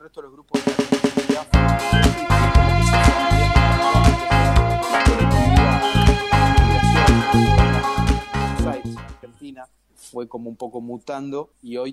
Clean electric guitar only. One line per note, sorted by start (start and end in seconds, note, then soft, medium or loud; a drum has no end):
1.54 1.73 C#4 medium
1.54 1.67 G#4 medium
1.54 1.65 C5 medium
1.66 muted clean electric guitar stroke medium
1.79 1.93 C#4 medium
1.79 1.92 G#4 medium
1.79 1.92 C5 medium
1.93 2.03 C#4 medium
1.93 2.04 G#4 medium
1.93 2.04 C5 medium
2.04 muted clean electric guitar stroke soft
2.18 muted clean electric guitar stroke soft
2.29 2.48 C#4 medium
2.29 2.43 G#4 medium
2.29 2.42 C5 medium
2.43 muted clean electric guitar stroke soft
2.55 muted clean electric guitar stroke soft
2.69 muted clean electric guitar stroke medium
3.19 3.29 C#4 medium
3.19 3.30 G#4 medium
3.19 3.31 C5 medium
3.31 muted clean electric guitar stroke soft
3.43 muted clean electric guitar stroke soft
3.56 3.75 C#4 medium
3.56 3.71 G#4 loud
3.56 3.69 C5 medium
3.70 muted clean electric guitar stroke soft
3.82 3.96 C#4 medium
3.82 3.95 G#4 medium
3.82 3.94 C#5 medium
3.95 4.07 C#4 medium
3.95 4.07 G#4 medium
3.95 4.08 C#5 medium
4.08 muted clean electric guitar stroke soft
4.19 muted clean electric guitar stroke soft
4.30 4.50 C#4 medium
4.30 4.45 G#4 medium
4.30 4.43 C5 medium
4.45 muted clean electric guitar stroke medium
4.56 muted clean electric guitar stroke soft
4.70 muted clean electric guitar stroke soft
4.81 5.02 C#4 medium
4.81 4.96 G#4 medium
4.81 4.94 C5 medium
4.95 muted clean electric guitar stroke soft
5.19 5.30 C#4 medium
5.19 5.31 G#4 medium
5.19 5.32 C5 medium
5.31 5.47 C#4 medium
5.31 5.45 G#4 medium
5.31 5.44 C5 medium
5.45 muted clean electric guitar stroke soft
5.56 5.77 C#4 medium
5.56 5.70 G#4 medium
5.56 5.69 C5 medium
5.70 muted clean electric guitar stroke soft
5.82 5.96 C#4 medium
5.82 5.95 G#4 medium
5.82 5.94 C5 medium
5.95 6.06 C#4 medium
5.95 6.07 G#4 medium
5.95 6.07 C5 medium
6.07 muted clean electric guitar stroke soft
6.21 muted clean electric guitar stroke soft
6.32 6.51 C#4 medium
6.32 6.46 G#4 medium
6.32 6.45 C5 medium
6.46 muted clean electric guitar stroke soft
6.58 muted clean electric guitar stroke soft
6.71 muted clean electric guitar stroke soft
6.95 muted clean electric guitar stroke soft
7.20 7.32 C#4 medium
7.20 7.33 G#4 medium
7.20 7.33 C5 medium
7.33 muted clean electric guitar stroke soft
7.46 muted clean electric guitar stroke medium
7.57 7.77 C#4 medium
7.57 7.71 G#4 medium
7.57 7.70 C5 medium
7.71 muted clean electric guitar stroke soft
7.82 7.96 C#4 medium
7.82 7.96 G#4 medium
7.82 7.95 C#5 medium
7.96 8.06 C#4 medium
7.96 8.07 G#4 medium
7.96 8.09 C#5 medium
8.21 muted clean electric guitar stroke soft
8.33 8.52 C#4 medium
8.33 8.45 G#4 medium
8.33 8.44 C5 medium
8.46 muted clean electric guitar stroke soft
8.57 8.77 C#4 medium
8.57 8.71 G#4 medium
8.57 8.70 C5 loud
8.71 muted clean electric guitar stroke soft
8.82 muted clean electric guitar stroke soft
8.96 9.08 C#4 medium
8.96 9.09 G#4 medium
8.96 9.10 C5 medium
9.09 muted clean electric guitar stroke soft
9.22 9.33 C#4 medium
9.22 9.34 G#4 medium
9.22 9.35 C5 medium
9.35 9.50 C#4 medium
9.35 9.48 G#4 medium
9.35 9.46 C5 medium
9.48 muted clean electric guitar stroke soft